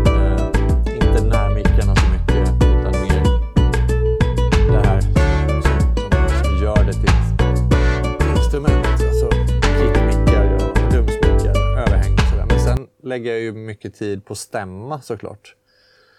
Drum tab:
HH |----------------|--o-------------|----------------|----------------|
SH |x-xxx-xxx-xxx-xx|x-xxx-xxx-xxx-xx|x-xxx-xxx-xxx-xx|x-xxx-xxx-xxx-xx|
CP |------------x---|------------x---|------------x---|------------x---|
SD |---r--r---r-r-r-|---r---r--r-r-r-|---r--r---r-r-r-|---r---r--r-r-r-|
T2 |----------------|-------------oo-|----------------|----------------|
BD |o---o-o---o-o---|o---o-o---o-o---|o---o-o---o-o---|o---o-o---------|

HH |----------------|
SH |x-xxx-xxx-xxx-xx|
CP |------------x---|
SD |---r--r---r-r-r-|
T2 |----------------|
BD |o---o-o---o-o---|